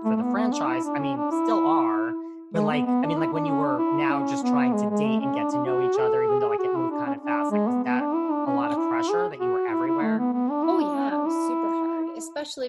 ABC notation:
X:1
M:4/4
L:1/16
Q:"Swing" 1/4=192
K:Emix
V:1 name="Duduk"
A,3/2 A,/2 B,2 B,2 D2 E2 D2 C2 D2 | E12 z4 | G,2 B,2 B,2 D2 E2 D2 C2 D2 | E4 C4 B,4 G,2 G,2 |
A,2 C2 D2 D2 F4 A4 | (3G2 G2 G2 F2 E2 D2 C2 D4 | G,2 B,2 B,2 D2 E2 D2 C2 D2 | E4 G2 z2 F4 E2 E2 |
A,2 B,2 B,2 D2 E2 D2 C2 D2 | E12 z4 |]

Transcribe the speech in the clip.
for the franchise. I mean still are but like i mean like when you were now just trying to date and get to know each other even though like it moved kind of fast like was that a lot of pressure that you were everywhere? Oh yeah it was super hard especially